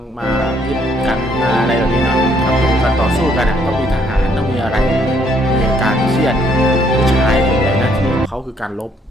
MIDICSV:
0, 0, Header, 1, 6, 480
1, 0, Start_track
1, 0, Key_signature, 0, "major"
1, 0, Tempo, 369231
1, 274, Time_signature, 6, 3, 24, 8
1, 4107, Tempo, 380469
1, 6507, Tempo, 368324
1, 9387, Tempo, 387347
1, 10606, End_track
2, 0, Start_track
2, 0, Title_t, "Violin section"
2, 0, Program_c, 0, 48
2, 259, Note_on_c, 0, 76, 76
2, 493, Note_off_c, 0, 76, 0
2, 513, Note_on_c, 0, 77, 74
2, 747, Note_on_c, 0, 79, 80
2, 756, Note_off_c, 0, 77, 0
2, 978, Note_on_c, 0, 81, 88
2, 991, Note_off_c, 0, 79, 0
2, 1235, Note_off_c, 0, 81, 0
2, 1246, Note_on_c, 0, 79, 75
2, 1483, Note_on_c, 0, 84, 90
2, 1486, Note_off_c, 0, 79, 0
2, 1726, Note_off_c, 0, 84, 0
2, 1726, Note_on_c, 0, 81, 110
2, 1965, Note_off_c, 0, 81, 0
2, 1965, Note_on_c, 0, 79, 98
2, 2203, Note_off_c, 0, 79, 0
2, 2205, Note_on_c, 0, 77, 104
2, 2300, Note_off_c, 0, 77, 0
2, 2446, Note_on_c, 0, 81, 105
2, 3138, Note_off_c, 0, 81, 0
2, 3138, Note_on_c, 0, 84, 107
2, 3611, Note_off_c, 0, 84, 0
2, 3612, Note_on_c, 0, 79, 92
2, 3860, Note_off_c, 0, 79, 0
2, 3862, Note_on_c, 0, 81, 95
2, 4100, Note_on_c, 0, 83, 83
2, 4105, Note_off_c, 0, 81, 0
2, 4337, Note_on_c, 0, 81, 71
2, 4338, Note_off_c, 0, 83, 0
2, 4579, Note_off_c, 0, 81, 0
2, 4583, Note_on_c, 0, 79, 69
2, 5290, Note_off_c, 0, 79, 0
2, 5297, Note_on_c, 0, 81, 68
2, 5543, Note_off_c, 0, 81, 0
2, 5543, Note_on_c, 0, 79, 61
2, 5788, Note_off_c, 0, 79, 0
2, 5791, Note_on_c, 0, 77, 63
2, 6021, Note_on_c, 0, 76, 86
2, 6033, Note_off_c, 0, 77, 0
2, 6261, Note_off_c, 0, 76, 0
2, 6280, Note_on_c, 0, 77, 85
2, 6373, Note_off_c, 0, 77, 0
2, 6511, Note_on_c, 0, 79, 88
2, 6606, Note_off_c, 0, 79, 0
2, 6753, Note_on_c, 0, 81, 99
2, 6847, Note_off_c, 0, 81, 0
2, 6988, Note_on_c, 0, 79, 85
2, 7216, Note_on_c, 0, 84, 90
2, 7222, Note_off_c, 0, 79, 0
2, 7446, Note_on_c, 0, 81, 104
2, 7461, Note_off_c, 0, 84, 0
2, 7686, Note_on_c, 0, 79, 96
2, 7696, Note_off_c, 0, 81, 0
2, 7785, Note_off_c, 0, 79, 0
2, 7928, Note_on_c, 0, 77, 96
2, 8167, Note_off_c, 0, 77, 0
2, 8170, Note_on_c, 0, 81, 109
2, 8881, Note_off_c, 0, 81, 0
2, 8899, Note_on_c, 0, 79, 106
2, 9386, Note_on_c, 0, 77, 108
2, 9387, Note_off_c, 0, 79, 0
2, 9616, Note_off_c, 0, 77, 0
2, 9625, Note_on_c, 0, 76, 97
2, 10095, Note_on_c, 0, 74, 82
2, 10099, Note_off_c, 0, 76, 0
2, 10340, Note_off_c, 0, 74, 0
2, 10346, Note_on_c, 0, 72, 71
2, 10606, Note_off_c, 0, 72, 0
2, 10606, End_track
3, 0, Start_track
3, 0, Title_t, "Violin section"
3, 0, Program_c, 1, 48
3, 273, Note_on_c, 1, 64, 49
3, 278, Note_on_c, 1, 72, 51
3, 500, Note_off_c, 1, 64, 0
3, 503, Note_off_c, 1, 72, 0
3, 509, Note_on_c, 1, 76, 47
3, 510, Note_on_c, 1, 67, 44
3, 749, Note_on_c, 1, 64, 48
3, 754, Note_off_c, 1, 76, 0
3, 755, Note_off_c, 1, 67, 0
3, 755, Note_on_c, 1, 72, 48
3, 993, Note_on_c, 1, 67, 48
3, 996, Note_off_c, 1, 64, 0
3, 996, Note_on_c, 1, 76, 49
3, 999, Note_off_c, 1, 72, 0
3, 1233, Note_on_c, 1, 64, 49
3, 1233, Note_on_c, 1, 72, 48
3, 1243, Note_off_c, 1, 67, 0
3, 1244, Note_off_c, 1, 76, 0
3, 1466, Note_off_c, 1, 64, 0
3, 1466, Note_off_c, 1, 72, 0
3, 1476, Note_on_c, 1, 76, 52
3, 1481, Note_on_c, 1, 67, 53
3, 1715, Note_on_c, 1, 69, 64
3, 1718, Note_on_c, 1, 72, 64
3, 1723, Note_off_c, 1, 76, 0
3, 1725, Note_off_c, 1, 67, 0
3, 1943, Note_off_c, 1, 69, 0
3, 1944, Note_off_c, 1, 72, 0
3, 1955, Note_on_c, 1, 65, 57
3, 1956, Note_on_c, 1, 69, 59
3, 2184, Note_off_c, 1, 69, 0
3, 2198, Note_off_c, 1, 65, 0
3, 2199, Note_on_c, 1, 69, 64
3, 2199, Note_on_c, 1, 72, 62
3, 2420, Note_off_c, 1, 69, 0
3, 2433, Note_on_c, 1, 65, 65
3, 2436, Note_on_c, 1, 69, 66
3, 2439, Note_off_c, 1, 72, 0
3, 2656, Note_off_c, 1, 69, 0
3, 2671, Note_on_c, 1, 69, 58
3, 2673, Note_off_c, 1, 65, 0
3, 2676, Note_on_c, 1, 72, 57
3, 2884, Note_off_c, 1, 69, 0
3, 2896, Note_off_c, 1, 72, 0
3, 2899, Note_on_c, 1, 69, 63
3, 2905, Note_on_c, 1, 65, 61
3, 3143, Note_off_c, 1, 69, 0
3, 3145, Note_off_c, 1, 65, 0
3, 3149, Note_on_c, 1, 64, 67
3, 3151, Note_on_c, 1, 76, 67
3, 3371, Note_off_c, 1, 64, 0
3, 3372, Note_off_c, 1, 76, 0
3, 3381, Note_on_c, 1, 67, 59
3, 3386, Note_on_c, 1, 79, 62
3, 3614, Note_on_c, 1, 64, 59
3, 3617, Note_on_c, 1, 76, 55
3, 3624, Note_off_c, 1, 67, 0
3, 3626, Note_off_c, 1, 79, 0
3, 3857, Note_on_c, 1, 77, 54
3, 3861, Note_off_c, 1, 64, 0
3, 3862, Note_off_c, 1, 76, 0
3, 3862, Note_on_c, 1, 69, 57
3, 4085, Note_off_c, 1, 77, 0
3, 4088, Note_off_c, 1, 69, 0
3, 4101, Note_on_c, 1, 65, 50
3, 4104, Note_on_c, 1, 74, 47
3, 4331, Note_on_c, 1, 77, 44
3, 4337, Note_on_c, 1, 69, 48
3, 4339, Note_off_c, 1, 65, 0
3, 4340, Note_off_c, 1, 74, 0
3, 4571, Note_on_c, 1, 67, 50
3, 4574, Note_on_c, 1, 72, 47
3, 4576, Note_off_c, 1, 77, 0
3, 4579, Note_off_c, 1, 69, 0
3, 4800, Note_off_c, 1, 67, 0
3, 4801, Note_off_c, 1, 72, 0
3, 4816, Note_on_c, 1, 64, 43
3, 4817, Note_on_c, 1, 76, 42
3, 5055, Note_on_c, 1, 67, 42
3, 5058, Note_on_c, 1, 72, 39
3, 5059, Note_off_c, 1, 64, 0
3, 5059, Note_off_c, 1, 76, 0
3, 5300, Note_off_c, 1, 67, 0
3, 5301, Note_off_c, 1, 72, 0
3, 5305, Note_on_c, 1, 71, 40
3, 5306, Note_off_c, 1, 71, 0
3, 5306, Note_on_c, 1, 71, 44
3, 5531, Note_off_c, 1, 71, 0
3, 5544, Note_on_c, 1, 74, 39
3, 5547, Note_on_c, 1, 67, 40
3, 5789, Note_off_c, 1, 74, 0
3, 5790, Note_off_c, 1, 67, 0
3, 5790, Note_on_c, 1, 71, 43
3, 5792, Note_off_c, 1, 71, 0
3, 5792, Note_on_c, 1, 71, 40
3, 6033, Note_off_c, 1, 71, 0
3, 6035, Note_on_c, 1, 72, 54
3, 6037, Note_on_c, 1, 67, 58
3, 6256, Note_off_c, 1, 72, 0
3, 6258, Note_off_c, 1, 67, 0
3, 6266, Note_on_c, 1, 64, 52
3, 6266, Note_on_c, 1, 76, 50
3, 6505, Note_off_c, 1, 64, 0
3, 6505, Note_off_c, 1, 76, 0
3, 6509, Note_on_c, 1, 67, 52
3, 6513, Note_on_c, 1, 72, 55
3, 6748, Note_off_c, 1, 67, 0
3, 6750, Note_off_c, 1, 72, 0
3, 6750, Note_on_c, 1, 64, 56
3, 6750, Note_on_c, 1, 76, 55
3, 6981, Note_on_c, 1, 72, 50
3, 6986, Note_on_c, 1, 67, 55
3, 6987, Note_off_c, 1, 76, 0
3, 6988, Note_off_c, 1, 64, 0
3, 7206, Note_off_c, 1, 72, 0
3, 7208, Note_off_c, 1, 67, 0
3, 7225, Note_on_c, 1, 76, 55
3, 7231, Note_on_c, 1, 64, 54
3, 7463, Note_on_c, 1, 69, 64
3, 7465, Note_on_c, 1, 72, 66
3, 7466, Note_off_c, 1, 76, 0
3, 7469, Note_off_c, 1, 64, 0
3, 7687, Note_off_c, 1, 69, 0
3, 7689, Note_off_c, 1, 72, 0
3, 7701, Note_on_c, 1, 65, 58
3, 7703, Note_on_c, 1, 69, 64
3, 7937, Note_off_c, 1, 69, 0
3, 7941, Note_off_c, 1, 65, 0
3, 7945, Note_on_c, 1, 72, 64
3, 7953, Note_on_c, 1, 69, 62
3, 8180, Note_off_c, 1, 72, 0
3, 8185, Note_off_c, 1, 69, 0
3, 8198, Note_on_c, 1, 65, 70
3, 8199, Note_on_c, 1, 69, 70
3, 8402, Note_off_c, 1, 69, 0
3, 8417, Note_on_c, 1, 69, 55
3, 8425, Note_on_c, 1, 72, 56
3, 8427, Note_off_c, 1, 65, 0
3, 8641, Note_off_c, 1, 69, 0
3, 8645, Note_off_c, 1, 72, 0
3, 8659, Note_on_c, 1, 69, 58
3, 8662, Note_on_c, 1, 65, 60
3, 8901, Note_off_c, 1, 69, 0
3, 8903, Note_off_c, 1, 65, 0
3, 8906, Note_on_c, 1, 67, 72
3, 8906, Note_on_c, 1, 72, 74
3, 9129, Note_off_c, 1, 72, 0
3, 9130, Note_off_c, 1, 67, 0
3, 9144, Note_on_c, 1, 76, 64
3, 9146, Note_on_c, 1, 64, 66
3, 9388, Note_off_c, 1, 76, 0
3, 9389, Note_off_c, 1, 64, 0
3, 9392, Note_on_c, 1, 67, 63
3, 9395, Note_on_c, 1, 72, 65
3, 9610, Note_on_c, 1, 71, 65
3, 9613, Note_off_c, 1, 71, 0
3, 9613, Note_on_c, 1, 71, 66
3, 9624, Note_off_c, 1, 67, 0
3, 9625, Note_off_c, 1, 72, 0
3, 9836, Note_off_c, 1, 71, 0
3, 9855, Note_on_c, 1, 74, 54
3, 9859, Note_on_c, 1, 67, 57
3, 10096, Note_off_c, 1, 74, 0
3, 10098, Note_off_c, 1, 67, 0
3, 10098, Note_on_c, 1, 71, 51
3, 10100, Note_off_c, 1, 71, 0
3, 10100, Note_on_c, 1, 71, 53
3, 10329, Note_on_c, 1, 64, 55
3, 10335, Note_on_c, 1, 72, 51
3, 10342, Note_off_c, 1, 71, 0
3, 10564, Note_off_c, 1, 64, 0
3, 10567, Note_off_c, 1, 72, 0
3, 10606, End_track
4, 0, Start_track
4, 0, Title_t, "Viola section"
4, 0, Program_c, 2, 48
4, 275, Note_on_c, 2, 55, 55
4, 275, Note_on_c, 2, 60, 53
4, 501, Note_off_c, 2, 55, 0
4, 501, Note_off_c, 2, 60, 0
4, 504, Note_on_c, 2, 64, 47
4, 506, Note_on_c, 2, 52, 48
4, 752, Note_off_c, 2, 64, 0
4, 753, Note_off_c, 2, 52, 0
4, 755, Note_on_c, 2, 55, 45
4, 756, Note_on_c, 2, 60, 47
4, 1000, Note_off_c, 2, 55, 0
4, 1000, Note_off_c, 2, 60, 0
4, 1001, Note_on_c, 2, 52, 52
4, 1003, Note_on_c, 2, 64, 51
4, 1244, Note_on_c, 2, 60, 52
4, 1246, Note_off_c, 2, 52, 0
4, 1246, Note_on_c, 2, 55, 50
4, 1248, Note_off_c, 2, 64, 0
4, 1472, Note_off_c, 2, 60, 0
4, 1473, Note_off_c, 2, 55, 0
4, 1491, Note_on_c, 2, 64, 51
4, 1493, Note_on_c, 2, 52, 54
4, 1730, Note_off_c, 2, 64, 0
4, 1731, Note_off_c, 2, 52, 0
4, 1732, Note_on_c, 2, 60, 65
4, 1733, Note_on_c, 2, 57, 66
4, 1952, Note_off_c, 2, 57, 0
4, 1952, Note_off_c, 2, 60, 0
4, 1972, Note_on_c, 2, 57, 58
4, 1975, Note_on_c, 2, 53, 56
4, 2192, Note_off_c, 2, 57, 0
4, 2206, Note_on_c, 2, 60, 57
4, 2207, Note_on_c, 2, 57, 58
4, 2208, Note_off_c, 2, 53, 0
4, 2427, Note_off_c, 2, 57, 0
4, 2442, Note_off_c, 2, 60, 0
4, 2443, Note_on_c, 2, 57, 65
4, 2444, Note_on_c, 2, 53, 69
4, 2665, Note_off_c, 2, 57, 0
4, 2678, Note_off_c, 2, 53, 0
4, 2680, Note_on_c, 2, 57, 61
4, 2682, Note_on_c, 2, 60, 65
4, 2894, Note_off_c, 2, 57, 0
4, 2899, Note_off_c, 2, 60, 0
4, 2909, Note_on_c, 2, 53, 57
4, 2909, Note_on_c, 2, 57, 57
4, 3148, Note_off_c, 2, 53, 0
4, 3148, Note_off_c, 2, 57, 0
4, 3150, Note_on_c, 2, 55, 72
4, 3151, Note_on_c, 2, 60, 74
4, 3371, Note_off_c, 2, 55, 0
4, 3372, Note_off_c, 2, 60, 0
4, 3387, Note_on_c, 2, 52, 59
4, 3387, Note_on_c, 2, 64, 58
4, 3625, Note_on_c, 2, 55, 50
4, 3626, Note_off_c, 2, 52, 0
4, 3626, Note_on_c, 2, 60, 52
4, 3627, Note_off_c, 2, 64, 0
4, 3862, Note_on_c, 2, 62, 55
4, 3863, Note_on_c, 2, 53, 60
4, 3866, Note_off_c, 2, 55, 0
4, 3867, Note_off_c, 2, 60, 0
4, 4088, Note_off_c, 2, 53, 0
4, 4088, Note_off_c, 2, 62, 0
4, 4107, Note_on_c, 2, 57, 50
4, 4108, Note_on_c, 2, 50, 52
4, 4341, Note_on_c, 2, 53, 44
4, 4342, Note_off_c, 2, 50, 0
4, 4342, Note_off_c, 2, 57, 0
4, 4342, Note_on_c, 2, 62, 43
4, 4581, Note_off_c, 2, 53, 0
4, 4581, Note_off_c, 2, 62, 0
4, 4583, Note_on_c, 2, 52, 49
4, 4587, Note_on_c, 2, 64, 52
4, 4807, Note_off_c, 2, 52, 0
4, 4808, Note_off_c, 2, 64, 0
4, 4825, Note_on_c, 2, 67, 42
4, 4827, Note_on_c, 2, 55, 42
4, 5064, Note_off_c, 2, 67, 0
4, 5065, Note_off_c, 2, 55, 0
4, 5070, Note_on_c, 2, 64, 37
4, 5071, Note_on_c, 2, 52, 39
4, 5306, Note_on_c, 2, 59, 46
4, 5306, Note_on_c, 2, 62, 41
4, 5307, Note_off_c, 2, 52, 0
4, 5307, Note_off_c, 2, 64, 0
4, 5530, Note_off_c, 2, 59, 0
4, 5531, Note_off_c, 2, 62, 0
4, 5546, Note_on_c, 2, 59, 45
4, 5549, Note_on_c, 2, 55, 44
4, 5774, Note_off_c, 2, 59, 0
4, 5789, Note_on_c, 2, 59, 42
4, 5791, Note_off_c, 2, 55, 0
4, 5793, Note_on_c, 2, 62, 40
4, 6031, Note_off_c, 2, 59, 0
4, 6033, Note_off_c, 2, 62, 0
4, 6034, Note_on_c, 2, 60, 54
4, 6036, Note_on_c, 2, 52, 54
4, 6256, Note_off_c, 2, 60, 0
4, 6257, Note_off_c, 2, 52, 0
4, 6269, Note_on_c, 2, 55, 51
4, 6270, Note_on_c, 2, 64, 49
4, 6507, Note_off_c, 2, 55, 0
4, 6507, Note_off_c, 2, 64, 0
4, 6513, Note_on_c, 2, 52, 49
4, 6517, Note_on_c, 2, 60, 53
4, 6750, Note_off_c, 2, 52, 0
4, 6752, Note_on_c, 2, 55, 52
4, 6752, Note_on_c, 2, 64, 55
4, 6753, Note_off_c, 2, 60, 0
4, 6988, Note_off_c, 2, 55, 0
4, 6988, Note_on_c, 2, 52, 53
4, 6988, Note_on_c, 2, 60, 55
4, 6989, Note_off_c, 2, 64, 0
4, 7210, Note_off_c, 2, 52, 0
4, 7210, Note_off_c, 2, 60, 0
4, 7217, Note_on_c, 2, 64, 56
4, 7221, Note_on_c, 2, 55, 52
4, 7456, Note_on_c, 2, 57, 63
4, 7460, Note_on_c, 2, 60, 71
4, 7462, Note_off_c, 2, 64, 0
4, 7463, Note_off_c, 2, 55, 0
4, 7684, Note_off_c, 2, 57, 0
4, 7686, Note_off_c, 2, 60, 0
4, 7700, Note_on_c, 2, 57, 56
4, 7703, Note_on_c, 2, 53, 54
4, 7922, Note_off_c, 2, 57, 0
4, 7938, Note_on_c, 2, 57, 59
4, 7938, Note_on_c, 2, 60, 59
4, 7942, Note_off_c, 2, 53, 0
4, 8162, Note_off_c, 2, 57, 0
4, 8177, Note_off_c, 2, 60, 0
4, 8177, Note_on_c, 2, 53, 61
4, 8178, Note_on_c, 2, 57, 70
4, 8396, Note_off_c, 2, 57, 0
4, 8411, Note_on_c, 2, 57, 67
4, 8411, Note_on_c, 2, 60, 64
4, 8416, Note_off_c, 2, 53, 0
4, 8638, Note_off_c, 2, 57, 0
4, 8638, Note_off_c, 2, 60, 0
4, 8656, Note_on_c, 2, 57, 62
4, 8659, Note_on_c, 2, 53, 59
4, 8899, Note_off_c, 2, 57, 0
4, 8901, Note_off_c, 2, 53, 0
4, 8901, Note_on_c, 2, 60, 73
4, 8905, Note_on_c, 2, 52, 69
4, 9127, Note_off_c, 2, 60, 0
4, 9129, Note_off_c, 2, 52, 0
4, 9143, Note_on_c, 2, 55, 60
4, 9144, Note_on_c, 2, 64, 61
4, 9386, Note_on_c, 2, 52, 55
4, 9387, Note_off_c, 2, 55, 0
4, 9387, Note_off_c, 2, 64, 0
4, 9387, Note_on_c, 2, 60, 53
4, 9617, Note_on_c, 2, 62, 65
4, 9619, Note_on_c, 2, 59, 64
4, 9621, Note_off_c, 2, 52, 0
4, 9621, Note_off_c, 2, 60, 0
4, 9839, Note_off_c, 2, 62, 0
4, 9840, Note_off_c, 2, 59, 0
4, 9857, Note_on_c, 2, 55, 58
4, 9859, Note_on_c, 2, 59, 57
4, 10079, Note_off_c, 2, 59, 0
4, 10094, Note_on_c, 2, 59, 47
4, 10095, Note_on_c, 2, 62, 49
4, 10097, Note_off_c, 2, 55, 0
4, 10335, Note_on_c, 2, 64, 57
4, 10338, Note_on_c, 2, 52, 55
4, 10339, Note_off_c, 2, 59, 0
4, 10340, Note_off_c, 2, 62, 0
4, 10566, Note_off_c, 2, 64, 0
4, 10568, Note_off_c, 2, 52, 0
4, 10606, End_track
5, 0, Start_track
5, 0, Title_t, "Cello section"
5, 0, Program_c, 3, 48
5, 275, Note_on_c, 3, 48, 65
5, 916, Note_off_c, 3, 48, 0
5, 1006, Note_on_c, 3, 48, 62
5, 1648, Note_off_c, 3, 48, 0
5, 1737, Note_on_c, 3, 48, 73
5, 2361, Note_off_c, 3, 48, 0
5, 2443, Note_on_c, 3, 48, 88
5, 3066, Note_off_c, 3, 48, 0
5, 3152, Note_on_c, 3, 48, 87
5, 3783, Note_off_c, 3, 48, 0
5, 3873, Note_on_c, 3, 41, 64
5, 4499, Note_off_c, 3, 41, 0
5, 4591, Note_on_c, 3, 43, 57
5, 5223, Note_off_c, 3, 43, 0
5, 5310, Note_on_c, 3, 41, 64
5, 5533, Note_off_c, 3, 41, 0
5, 5551, Note_on_c, 3, 43, 51
5, 5792, Note_off_c, 3, 43, 0
5, 5796, Note_on_c, 3, 45, 57
5, 6030, Note_off_c, 3, 45, 0
5, 6039, Note_on_c, 3, 48, 69
5, 6667, Note_off_c, 3, 48, 0
5, 6751, Note_on_c, 3, 48, 74
5, 7382, Note_off_c, 3, 48, 0
5, 7469, Note_on_c, 3, 48, 79
5, 8098, Note_off_c, 3, 48, 0
5, 8182, Note_on_c, 3, 48, 85
5, 8816, Note_off_c, 3, 48, 0
5, 8899, Note_on_c, 3, 48, 82
5, 9538, Note_off_c, 3, 48, 0
5, 9620, Note_on_c, 3, 43, 82
5, 10253, Note_off_c, 3, 43, 0
5, 10341, Note_on_c, 3, 48, 67
5, 10606, Note_off_c, 3, 48, 0
5, 10606, End_track
6, 0, Start_track
6, 0, Title_t, "Double bass section"
6, 0, Program_c, 4, 48
6, 274, Note_on_c, 4, 36, 63
6, 915, Note_off_c, 4, 36, 0
6, 999, Note_on_c, 4, 36, 64
6, 1644, Note_off_c, 4, 36, 0
6, 1728, Note_on_c, 4, 36, 79
6, 2357, Note_off_c, 4, 36, 0
6, 2442, Note_on_c, 4, 36, 76
6, 3066, Note_off_c, 4, 36, 0
6, 3147, Note_on_c, 4, 36, 87
6, 3781, Note_off_c, 4, 36, 0
6, 3870, Note_on_c, 4, 29, 74
6, 4498, Note_off_c, 4, 29, 0
6, 4585, Note_on_c, 4, 31, 62
6, 5220, Note_off_c, 4, 31, 0
6, 5299, Note_on_c, 4, 31, 54
6, 5944, Note_off_c, 4, 31, 0
6, 6028, Note_on_c, 4, 36, 68
6, 6661, Note_off_c, 4, 36, 0
6, 6749, Note_on_c, 4, 36, 69
6, 7381, Note_off_c, 4, 36, 0
6, 7460, Note_on_c, 4, 36, 75
6, 8093, Note_off_c, 4, 36, 0
6, 8175, Note_on_c, 4, 36, 75
6, 8812, Note_off_c, 4, 36, 0
6, 8897, Note_on_c, 4, 36, 90
6, 9536, Note_off_c, 4, 36, 0
6, 9616, Note_on_c, 4, 31, 81
6, 10251, Note_off_c, 4, 31, 0
6, 10337, Note_on_c, 4, 36, 68
6, 10606, Note_off_c, 4, 36, 0
6, 10606, End_track
0, 0, End_of_file